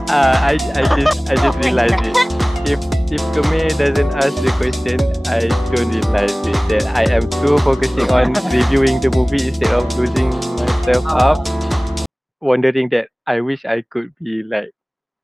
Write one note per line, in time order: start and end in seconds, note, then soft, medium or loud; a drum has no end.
0.00 1.34 F3 medium
0.00 1.34 A3 medium
0.00 1.35 C4 medium
0.00 1.35 E4 loud
0.08 open hi-hat loud
0.08 open hi-hat medium
0.08 shaker medium
0.23 0.50 D2 medium
0.23 0.50 F5 loud
0.23 snare soft
0.23 closed hi-hat soft
0.23 shaker soft
0.33 kick loud
0.33 snare loud
0.33 clap loud
0.33 closed hi-hat medium
0.33 tambourine medium
0.33 shaker soft
0.49 0.69 C2 loud
0.49 closed hi-hat soft
0.49 closed hi-hat medium
0.49 shaker soft
0.59 0.79 F5 medium
0.59 open hi-hat loud
0.59 tambourine medium
0.59 shaker medium
0.75 1.08 D2 medium
0.75 closed hi-hat medium
0.75 shaker soft
0.85 1.05 E5 medium
0.85 kick loud
0.85 closed hi-hat medium
0.85 tambourine medium
0.85 shaker soft
1.01 closed hi-hat soft
1.01 shaker soft
1.11 1.48 D2 medium
1.11 open hi-hat loud
1.11 tambourine medium
1.11 shaker medium
1.26 closed hi-hat soft
1.26 shaker soft
1.37 1.86 F3 medium
1.37 1.86 A3 medium
1.37 1.86 C4 medium
1.37 1.86 E4 medium
1.37 1.65 D5 loud
1.37 kick loud
1.37 snare loud
1.37 clap loud
1.37 closed hi-hat medium
1.37 tambourine medium
1.37 shaker soft
1.52 1.86 D2 medium
1.52 closed hi-hat soft
1.52 shaker soft
1.62 open hi-hat loud
1.62 tambourine medium
1.62 shaker medium
1.78 snare soft
1.78 shaker soft
1.88 2.01 D2 loud
1.88 3.15 F3 loud
1.88 3.15 A3 medium
1.88 3.15 C4 medium
1.88 3.16 F4 loud
1.88 kick loud
1.88 closed hi-hat medium
1.88 tambourine medium
1.88 shaker soft
2.04 snare soft
2.04 closed hi-hat soft
2.04 shaker soft
2.14 open hi-hat loud
2.14 tambourine medium
2.14 shaker medium
2.30 2.57 D2 medium
2.30 snare medium
2.30 closed hi-hat soft
2.30 shaker soft
2.40 kick loud
2.40 snare loud
2.40 clap loud
2.40 closed hi-hat medium
2.40 tambourine medium
2.40 shaker soft
2.56 2.76 C2 loud
2.56 2.83 F5 medium
2.56 closed hi-hat medium
2.56 shaker soft
2.66 kick medium
2.66 open hi-hat loud
2.66 tambourine medium
2.66 shaker medium
2.82 3.15 D2 loud
2.82 closed hi-hat medium
2.82 closed hi-hat soft
2.82 shaker soft
2.92 3.31 E5 medium
2.92 kick loud
2.92 closed hi-hat medium
2.92 tambourine medium
2.92 shaker soft
3.08 closed hi-hat soft
3.08 shaker soft
3.17 3.55 D2 medium
3.17 3.93 F3 medium
3.17 3.93 A3 medium
3.17 3.93 C4 medium
3.17 3.93 E4 loud
3.17 snare medium
3.17 open hi-hat loud
3.17 tambourine medium
3.17 shaker medium
3.33 snare medium
3.33 closed hi-hat soft
3.33 shaker soft
3.43 kick loud
3.43 snare loud
3.43 clap loud
3.43 closed hi-hat medium
3.43 tambourine loud
3.43 shaker soft
3.59 3.92 D2 medium
3.59 closed hi-hat soft
3.59 shaker soft
3.69 snare medium
3.69 open hi-hat loud
3.69 tambourine medium
3.69 shaker medium
3.85 shaker soft
3.95 4.08 E2 medium
3.95 5.48 G3 medium
3.95 5.48 B3 medium
3.95 5.48 D4 medium
3.95 5.48 F#4 loud
3.95 4.23 D5 loud
3.95 kick loud
3.95 closed hi-hat medium
3.95 tambourine medium
3.95 shaker soft
4.11 shaker soft
4.21 open hi-hat loud
4.21 open hi-hat medium
4.21 shaker medium
4.37 4.64 E2 loud
4.37 4.64 D5 loud
4.37 snare soft
4.37 closed hi-hat soft
4.37 shaker soft
4.47 kick loud
4.47 snare loud
4.47 clap loud
4.47 closed hi-hat medium
4.47 tambourine medium
4.47 shaker soft
4.62 4.83 D2 loud
4.62 closed hi-hat soft
4.62 closed hi-hat medium
4.62 shaker soft
4.73 4.93 D5 medium
4.73 open hi-hat loud
4.73 tambourine medium
4.73 shaker medium
4.88 5.22 E2 loud
4.88 closed hi-hat medium
4.88 shaker soft
4.99 5.19 C#5 medium
4.99 kick loud
4.99 closed hi-hat medium
4.99 tambourine medium
4.99 shaker soft
5.14 closed hi-hat soft
5.14 shaker soft
5.24 5.62 E2 medium
5.24 open hi-hat loud
5.24 tambourine medium
5.24 shaker medium
5.40 closed hi-hat soft
5.40 shaker soft
5.50 6.00 G3 medium
5.50 6.00 B3 medium
5.50 6.00 D4 medium
5.50 6.00 F#4 medium
5.50 5.78 B4 medium
5.50 kick loud
5.50 snare loud
5.50 clap loud
5.50 closed hi-hat medium
5.50 tambourine loud
5.50 shaker soft
5.66 5.99 E2 medium
5.66 closed hi-hat soft
5.66 shaker soft
5.76 open hi-hat loud
5.76 tambourine medium
5.76 shaker medium
5.92 snare soft
5.92 shaker soft
6.02 6.15 E2 loud
6.02 7.29 G3 loud
6.02 7.29 B3 medium
6.02 7.29 D4 medium
6.02 7.29 G4 loud
6.02 kick loud
6.02 closed hi-hat medium
6.02 tambourine medium
6.02 shaker soft
6.18 snare soft
6.18 closed hi-hat soft
6.18 shaker soft
6.28 open hi-hat loud
6.28 tambourine medium
6.28 shaker medium
6.44 6.71 E2 loud
6.44 snare medium
6.44 closed hi-hat soft
6.44 shaker soft
6.54 kick loud
6.54 snare loud
6.54 clap loud
6.54 closed hi-hat medium
6.54 tambourine loud
6.54 shaker soft
6.70 6.90 D2 loud
6.70 6.97 G4 medium
6.70 closed hi-hat medium
6.70 shaker soft
6.80 kick medium
6.80 open hi-hat loud
6.80 tambourine medium
6.80 shaker medium
6.95 7.29 E2 loud
6.95 closed hi-hat soft
6.95 closed hi-hat medium
6.95 shaker soft
7.06 7.44 G4 medium
7.06 kick loud
7.06 closed hi-hat medium
7.06 tambourine medium
7.06 shaker soft
7.21 closed hi-hat soft
7.21 shaker soft
7.31 7.69 E2 medium
7.31 8.07 G3 medium
7.31 8.07 B3 medium
7.31 8.07 D4 medium
7.31 8.07 F#4 loud
7.31 snare soft
7.31 open hi-hat loud
7.31 tambourine medium
7.31 shaker medium
7.47 snare medium
7.47 closed hi-hat soft
7.47 shaker soft
7.57 kick loud
7.57 snare loud
7.57 clap loud
7.57 closed hi-hat medium
7.57 tambourine medium
7.57 shaker soft
7.73 8.06 B1 medium
7.73 closed hi-hat soft
7.73 shaker soft
7.83 snare loud
7.83 open hi-hat loud
7.83 tambourine medium
7.83 shaker medium
7.99 snare loud
7.99 tambourine medium
7.99 shaker soft
8.09 8.22 D2 loud
8.09 9.62 F3 medium
8.09 9.62 A3 medium
8.09 9.62 C4 medium
8.09 9.62 E4 loud
8.09 8.37 F5 loud
8.09 kick loud
8.09 closed hi-hat medium
8.09 tambourine medium
8.09 shaker soft
8.25 shaker soft
8.35 open hi-hat loud
8.35 open hi-hat medium
8.35 shaker medium
8.50 8.78 D2 loud
8.50 8.78 F5 loud
8.50 snare medium
8.50 closed hi-hat soft
8.50 shaker soft
8.61 kick loud
8.61 snare loud
8.61 clap loud
8.61 closed hi-hat medium
8.61 tambourine medium
8.61 shaker soft
8.76 8.97 C2 loud
8.76 closed hi-hat medium
8.76 closed hi-hat soft
8.76 shaker soft
8.87 9.07 F5 medium
8.87 open hi-hat loud
8.87 tambourine medium
8.87 shaker medium
9.02 9.36 D2 loud
9.02 closed hi-hat soft
9.02 shaker soft
9.13 9.33 E5 medium
9.13 kick loud
9.13 closed hi-hat medium
9.13 tambourine medium
9.13 shaker soft
9.28 closed hi-hat soft
9.28 shaker soft
9.39 9.75 D2 medium
9.39 open hi-hat loud
9.39 tambourine medium
9.39 shaker medium
9.54 closed hi-hat soft
9.54 shaker soft
9.64 10.14 F3 medium
9.64 10.14 A3 medium
9.64 10.14 C4 medium
9.64 10.14 E4 medium
9.64 9.92 D5 loud
9.64 kick loud
9.64 snare loud
9.64 clap loud
9.64 closed hi-hat medium
9.64 tambourine medium
9.64 shaker soft
9.80 10.13 D2 medium
9.80 closed hi-hat soft
9.80 shaker soft
9.90 open hi-hat loud
9.90 tambourine medium
9.90 shaker medium
10.06 snare soft
10.06 shaker soft
10.16 10.29 D2 loud
10.16 11.43 F3 loud
10.16 11.43 A3 medium
10.16 11.43 C4 medium
10.16 11.43 F4 loud
10.16 kick loud
10.16 closed hi-hat medium
10.16 tambourine medium
10.16 shaker soft
10.32 snare soft
10.32 closed hi-hat soft
10.32 shaker soft
10.42 open hi-hat loud
10.42 tambourine medium
10.42 shaker medium
10.58 10.85 D2 loud
10.58 snare medium
10.58 closed hi-hat soft
10.58 shaker soft
10.68 kick loud
10.68 snare loud
10.68 clap loud
10.68 closed hi-hat medium
10.68 tambourine medium
10.68 shaker soft
10.83 11.04 C2 loud
10.83 11.11 F5 loud
10.83 closed hi-hat medium
10.83 shaker soft
10.94 kick medium
10.94 open hi-hat loud
10.94 tambourine medium
10.94 shaker medium
11.09 11.43 D2 loud
11.09 closed hi-hat soft
11.09 closed hi-hat medium
11.09 shaker soft
11.20 11.58 E5 medium
11.20 kick loud
11.20 closed hi-hat medium
11.20 tambourine medium
11.20 shaker soft
11.35 closed hi-hat soft
11.35 shaker soft
11.45 11.82 D2 medium
11.45 12.06 F3 medium
11.45 12.06 A3 medium
11.45 12.06 C4 medium
11.45 12.06 E4 loud
11.45 snare soft
11.45 open hi-hat loud
11.45 tambourine medium
11.45 shaker medium
11.61 snare medium
11.61 closed hi-hat soft
11.61 shaker soft
11.71 kick loud
11.71 snare loud
11.71 clap loud
11.71 closed hi-hat medium
11.71 tambourine medium
11.71 shaker soft
11.87 12.06 D2 medium
11.87 closed hi-hat soft
11.87 shaker soft
11.97 snare medium
11.97 open hi-hat loud
11.97 tambourine medium
11.97 shaker medium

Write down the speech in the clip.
Uh, I I just I just Oh realized it. If if Keme doesn't ask the question, I don't realize it that I am too focusing on reviewing the movie instead of losing myself up, Ah. wondering that I wish I could be like